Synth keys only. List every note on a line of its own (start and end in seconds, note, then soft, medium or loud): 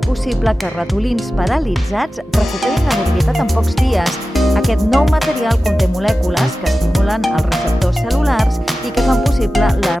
0.00 0.66 C3 medium
0.00 0.66 G#3 medium
0.00 0.66 F4 medium
1.18 1.58 C3 medium
1.18 1.58 G#3 medium
1.18 1.58 F4 medium
2.33 2.47 A#3 medium
2.33 2.47 F4 medium
2.33 2.47 G4 medium
2.33 2.47 D#5 loud
2.62 3.15 A#3 medium
2.62 3.15 F4 medium
2.62 3.15 G4 medium
2.62 3.15 D#5 medium
4.35 4.82 C4 loud
4.35 4.82 D#4 medium
4.35 4.82 G4 medium
4.35 4.82 D#5 loud
4.93 5.46 C4 medium
4.93 5.46 D#4 medium
4.93 5.46 G4 medium
4.93 5.46 D#5 medium
6.95 7.08 A#3 medium
6.95 7.08 D#4 medium
6.95 7.08 F4 medium
6.95 7.09 D#5 loud
7.24 7.76 A#3 medium
7.24 7.77 D#4 medium
7.24 7.77 F4 medium
7.24 7.77 D#5 medium
8.97 9.43 C4 loud
8.97 9.43 F4 medium
8.97 9.43 G#4 medium
8.97 9.43 F5 loud
9.55 9.96 C4 medium
9.55 9.96 F4 medium
9.55 9.96 G#4 medium
9.55 9.96 F5 medium